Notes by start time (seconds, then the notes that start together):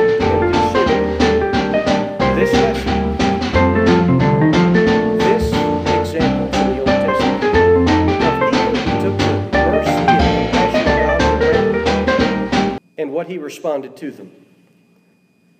Already playing: A4
0.08 snare
0.19 F1 D3 F3 A#3 D4 G4 A4, brush sweep, kick, snare
0.42 F4
0.52 D3 F3 A#3 D4 A4, kick, snare, hi-hat pedal
0.74 C5, snare
0.86 D#2 D#3 G3 A#3 D4 G4 A#4, brush sweep, kick, snare
1.19 D#3 G3 A#3 D4 G4 A4, kick, snare, hi-hat pedal
1.41 G4
1.53 A#1 D#3 G3 A#3 D4 G4, brush sweep, kick, snare
1.74 D#5
1.86 D#3 G3 A#3 D4 G4 D5, kick, snare, hi-hat pedal
2.19 C2 C3 G3 A#3 E4 G4 C5, brush sweep, kick, snare
2.41 A#4
2.53 C2 C3 G3 A#3 E4 G4, kick, snare, hi-hat pedal
2.74 snare
2.86 D2 C3 G3 A#3 E4 G4, brush sweep, kick, snare
3.19 E2 C3 G3 A#3 E4 G4, kick, snare, hi-hat pedal
3.41 snare
3.53 F2 F3 G3 C4 F4 A4 C5, brush sweep, kick, snare
3.75 A3 A4
3.86 F3 G3 C4 F4 A4, kick, snare, hi-hat pedal
4.08 C3 C4
4.19 C2 D3 F3 G3 C4 D4 F4 A4, brush sweep, kick, snare
4.41 D#3 D#4
4.52 F3 G3 C4 F4 A4, kick, snare, hi-hat pedal
4.74 A3 A4, snare
4.86 A#1 D3 F3 A#3 D4 A4, brush sweep, kick, snare
5.19 D3 F3 A#3 D4 A4, kick, snare, hi-hat pedal
5.41 kick
5.52 F2 D3 F3 A#3 D4 A4, brush sweep, kick, snare
5.85 D3 F3 A#3 D4 A4, kick, snare, hi-hat pedal
6.19 C2 C3 G3 C4 D4 G4, brush sweep, kick, snare
6.53 C3 G3 C4 D4 G4, kick, snare, hi-hat pedal
6.86 G1 C3 G3 C4 D4 G4 D5, brush sweep, kick, snare
7.08 C5
7.19 C3 G3 C4 D4 G4 A#4, kick, snare, hi-hat pedal
7.41 G#4, snare
7.53 F2 F3 C4 D#4 A4, brush sweep, kick, snare
7.75 C4
7.86 F3 C4 D#4 A4, kick, snare, hi-hat pedal
8.07 G4, snare
8.19 C2 F3 C4 D#4 A4, brush sweep, kick, snare
8.41 C5
8.52 F3 C4 D#4 A4, kick, snare, hi-hat pedal
8.74 snare
8.86 G2 D3 F3 A#3 D4 G4, brush sweep, kick, snare
9.19 D3 F3 A#3 D4 G4, kick, snare, hi-hat pedal
9.52 D2 D3 F3 A#3 D4 G4 D5, brush sweep, kick, snare
9.73 D#5
9.86 D3 F3 A#3 D4 G4 F5, hi-hat pedal, mid tom
9.97 mid tom
10.08 G5, mid tom
10.19 A#1 D3 F3 A#3 D4 A4 F5, brush sweep, kick, snare, crash
10.52 D3 F3 A#3 D4 A4, kick, snare, hi-hat pedal
10.74 D#5, snare
10.85 C2 D3 F3 A#3 D4 A4 D5, brush sweep, kick, snare
10.97 D#5
11.09 D5
11.18 D2 D3 F3 A#3 D4 A4 C5, kick, snare, hi-hat pedal
11.40 A#4, snare
11.52 D#2 D#3 G3 A#3 D#4 G4 A4, brush sweep, kick, snare
11.74 A#4
11.85 D#3 G3 A#3 D#4 G4 B4, kick, snare, hi-hat pedal
12.07 C5, snare
12.18 A#1 D#3 G3 A#3 D#4 G4 A#4, brush sweep, kick, snare
12.52 D#3 G3 A#3 D#4 G4, kick, snare, hi-hat pedal